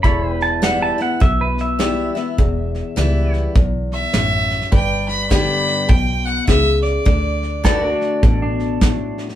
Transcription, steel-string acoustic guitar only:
0.04 1.17 E2 medium
0.62 0.97 E3 medium
0.62 0.97 G3 medium
0.62 0.98 B3 medium
0.62 0.97 E4 loud
0.98 1.21 B3 soft
0.98 1.20 E4 medium
1.20 2.33 B2 medium
1.79 2.14 E3 medium
1.79 2.14 G3 medium
1.79 2.15 B3 medium
1.79 2.14 E4 loud
2.15 2.38 B3 soft
2.15 2.37 E4 medium
2.38 3.51 E2 medium
2.96 3.53 E3 medium
2.96 3.53 G3 medium
2.96 3.53 B3 loud
2.96 3.54 E4 loud
3.55 4.12 E2 medium
4.14 4.70 F#2 loud
4.72 5.84 G2 medium
5.30 5.87 D3 medium
5.30 5.87 G3 loud
5.30 5.88 B3 medium
5.30 5.88 G4 loud
5.89 6.45 B2 medium
6.47 7.04 C#3 medium
7.05 7.62 D3 medium
7.64 8.20 D3 medium
7.64 8.21 A3 medium
7.64 8.21 D4 loud
7.64 8.21 F#4 loud
8.23 8.79 B2 medium
8.81 9.35 A2 medium

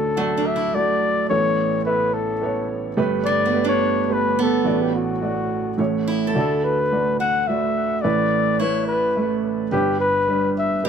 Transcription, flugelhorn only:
0.00 0.48 A4 medium
0.46 0.76 E5 medium
0.75 1.29 D5 medium
1.29 1.82 C#5 medium
1.85 2.15 B4 medium
2.13 2.70 A4 medium
3.25 3.64 D5 medium
3.69 4.14 C#5 medium
4.13 4.39 B4 medium
4.41 4.84 A4 medium
4.82 4.95 G4 medium
4.96 6.04 F#4 medium
6.38 6.65 A4 medium
6.63 7.19 B4 medium
7.20 7.49 F#5 medium
7.47 8.03 E5 medium
8.02 8.61 D5 medium
8.59 8.87 C#5 medium
8.88 9.40 B4 medium
9.72 9.98 G4 medium
10.00 10.52 B4 medium
10.58 10.87 E5 medium

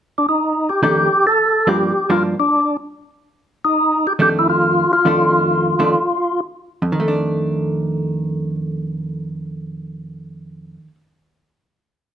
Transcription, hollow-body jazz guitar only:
0.83 1.07 F2 medium
0.83 1.07 D#3 medium
0.83 1.08 A3 medium
0.83 1.07 D4 medium
1.67 1.91 G2 medium
1.67 1.91 F3 soft
1.67 1.91 A#3 medium
1.67 1.92 D4 medium
2.10 2.34 G2 medium
2.10 2.34 F3 medium
2.10 2.34 A#3 medium
2.10 2.34 D4 medium
4.19 4.85 F2 medium
4.19 4.85 D#3 soft
4.19 4.85 A3 medium
4.19 4.85 D4 medium
5.05 5.74 F2 medium
5.05 5.74 D#3 medium
5.05 5.74 A3 medium
5.05 5.75 D4 medium
5.79 5.94 F2 medium
5.79 5.94 D#3 medium
5.79 5.94 A3 medium
5.79 5.95 D4 medium
6.82 10.77 F2 medium
6.92 10.87 D#3 medium
7.00 10.95 A3 medium
7.08 11.03 D4 medium

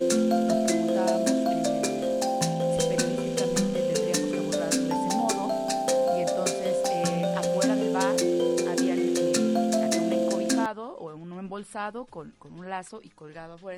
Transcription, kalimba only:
0.00 0.30 F4 medium
0.00 0.30 C5 medium
0.12 0.50 A3 medium
0.31 0.88 F5 medium
0.50 1.06 E5 medium
0.69 1.07 E4 medium
0.88 1.46 C5 medium
1.07 1.46 E5 medium
1.26 1.65 C4 medium
1.46 2.03 F5 medium
1.65 2.23 D5 medium
1.83 2.22 G4 medium
2.02 2.59 C5 medium
2.22 2.61 G5 medium
2.41 2.80 E3 medium
2.60 3.18 C5 medium
2.79 3.36 B4 medium
2.98 3.37 B3 medium
3.18 3.76 G4 medium
3.37 3.76 B4 medium
3.56 3.95 G3 medium
3.75 4.34 C5 medium
3.95 4.53 A4 medium
4.14 4.53 D4 medium
4.33 4.92 G4 medium
4.53 4.92 D5 medium
4.72 5.11 C4 medium
4.91 5.49 A5 medium
5.10 5.67 G5 medium
5.30 5.69 G4 medium
5.49 6.07 E5 medium
5.68 6.27 G5 medium
5.88 6.27 C5 medium
6.08 6.65 F5 medium
6.27 6.85 D5 medium
6.46 6.85 G4 medium
6.66 7.23 C5 medium
6.84 7.23 G5 medium
7.04 7.42 F3 medium
7.23 7.81 D5 medium
7.43 8.01 C5 medium
7.63 8.01 C4 medium
7.81 8.39 A4 medium
8.02 8.59 C5 medium
8.21 8.59 F4 medium
8.40 8.97 B4 medium
8.58 9.16 G4 medium
8.78 9.16 C4 medium
8.98 9.55 F4 medium
9.17 9.55 C5 medium
9.36 9.74 A3 medium
9.55 10.12 F5 medium
9.73 10.31 E5 medium
9.93 10.31 E4 medium
10.12 10.66 C5 medium
10.50 10.66 C4 medium

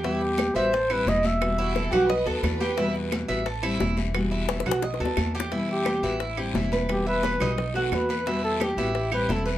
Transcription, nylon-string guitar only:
0.04 0.54 B2 medium
0.04 0.55 E3 medium
0.04 0.55 G3 medium
0.04 0.55 B3 medium
0.56 0.72 E3 medium
0.56 0.72 G3 medium
0.56 0.72 B3 medium
0.56 0.72 F#4 medium
0.73 muted nylon-string guitar stroke medium
0.90 1.06 G3 medium
0.90 1.07 C4 medium
0.90 1.06 E4 medium
1.07 1.40 E3 soft
1.07 1.40 G3 medium
1.07 1.41 C4 medium
1.07 1.41 E4 medium
1.41 1.91 B2 medium
1.41 1.92 E3 medium
1.41 1.91 G3 medium
1.41 1.91 B3 medium
1.41 1.90 F#4 medium
1.92 2.09 E3 medium
1.92 2.09 G3 soft
1.92 2.08 B3 medium
1.92 2.08 F#4 medium
2.09 muted nylon-string guitar stroke soft
2.26 2.42 D#3 medium
2.26 2.42 A3 medium
2.26 2.43 B3 medium
2.26 2.42 F#4 medium
2.43 2.77 D#3 medium
2.43 2.77 A3 soft
2.43 2.77 B3 soft
2.43 2.78 F#4 medium
2.77 3.28 B2 medium
2.77 3.29 E3 medium
2.77 3.29 G3 medium
2.77 3.28 B3 medium
2.77 3.28 F#4 medium
3.29 3.44 E3 medium
3.29 3.45 G3 medium
3.29 3.46 B3 medium
3.29 3.45 F#4 medium
3.46 muted nylon-string guitar stroke medium
3.63 3.79 G3 medium
3.63 3.80 C4 medium
3.63 3.79 E4 medium
3.80 4.13 E3 soft
3.80 4.14 G3 soft
3.80 4.14 C4 medium
3.80 4.15 E4 medium
4.14 4.65 B2 medium
4.14 4.65 E3 medium
4.14 4.66 G3 medium
4.14 4.65 B3 medium
4.14 4.64 F#4 medium
4.66 4.82 E3 medium
4.66 4.83 G3 medium
4.66 4.82 B3 medium
4.66 4.82 F#4 medium
4.82 muted nylon-string guitar stroke medium
5.00 5.16 D#3 medium
5.00 5.17 A3 medium
5.00 5.17 B3 medium
5.00 5.17 F#4 medium
5.17 5.51 D#3 soft
5.17 5.51 A3 soft
5.17 5.51 B3 soft
5.17 5.52 F#4 medium
5.51 6.02 B2 medium
5.51 6.03 E3 medium
5.51 6.03 G3 medium
5.51 6.03 B3 medium
6.03 6.20 E3 soft
6.03 6.20 G3 medium
6.03 6.20 B3 medium
6.03 6.20 F#4 medium
6.21 muted nylon-string guitar stroke medium
6.38 6.55 G3 medium
6.38 6.55 C4 medium
6.38 6.54 E4 medium
6.55 6.88 E3 medium
6.55 6.88 G3 medium
6.55 6.89 C4 medium
6.55 6.90 E4 medium
6.88 7.40 B2 medium
6.88 7.40 E3 medium
6.88 7.39 G3 medium
6.88 7.39 B3 medium
6.88 7.38 F#4 medium
7.40 7.57 E3 medium
7.40 7.57 G3 medium
7.40 7.57 B3 medium
7.40 7.57 F#4 medium
7.58 muted nylon-string guitar stroke medium
7.74 7.90 D#3 medium
7.74 7.90 A3 medium
7.74 7.91 B3 medium
7.74 7.91 F#4 medium
7.91 8.25 D#3 soft
7.91 8.26 A3 medium
7.91 8.26 B3 soft
7.91 8.26 F#4 soft
8.26 8.77 B2 medium
8.26 8.77 E3 medium
8.26 8.78 G3 medium
8.26 8.77 B3 medium
8.26 8.76 F#4 medium
8.78 8.93 E3 soft
8.78 8.93 G3 medium
8.78 8.94 B3 medium
8.78 8.94 F#4 medium
8.95 muted nylon-string guitar stroke medium
9.11 9.28 G3 medium
9.11 9.29 C4 medium
9.11 9.28 E4 medium
9.28 9.57 E3 soft
9.28 9.57 G3 soft
9.28 9.57 C4 medium
9.28 9.57 E4 soft

